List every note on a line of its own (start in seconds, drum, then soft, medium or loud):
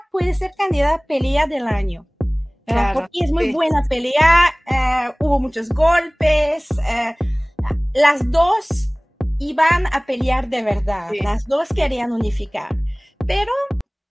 0.21 kick loud
0.46 open hi-hat medium
0.71 kick loud
0.96 open hi-hat medium
1.21 kick loud
1.46 open hi-hat medium
1.71 kick loud
1.96 open hi-hat medium
2.21 kick loud
2.46 open hi-hat loud
2.71 kick loud
2.96 open hi-hat medium
3.21 kick loud
3.34 open hi-hat medium
3.46 open hi-hat medium
3.71 kick loud
3.96 open hi-hat loud
4.21 kick loud
4.46 open hi-hat loud
4.71 kick loud
4.96 open hi-hat loud
5.21 kick loud
5.46 open hi-hat loud
5.71 kick loud
5.96 open hi-hat loud
6.21 kick loud
6.46 open hi-hat loud
6.71 kick loud
6.96 open hi-hat loud
7.21 kick loud
7.34 open hi-hat medium
7.46 open hi-hat loud
7.59 kick medium
7.71 kick loud
7.96 open hi-hat loud
8.21 kick loud
8.46 open hi-hat loud
8.71 kick loud
8.96 open hi-hat medium
9.21 kick loud
9.46 open hi-hat medium
9.71 kick loud
9.96 open hi-hat loud
10.21 kick loud
10.46 open hi-hat medium
10.71 kick loud
10.96 open hi-hat medium
11.21 kick loud
11.34 open hi-hat medium
11.46 open hi-hat medium
11.71 kick loud
11.96 open hi-hat medium
12.21 kick loud
12.46 open hi-hat medium
12.71 kick loud
12.96 open hi-hat medium
13.21 kick loud
13.46 open hi-hat medium
13.71 kick loud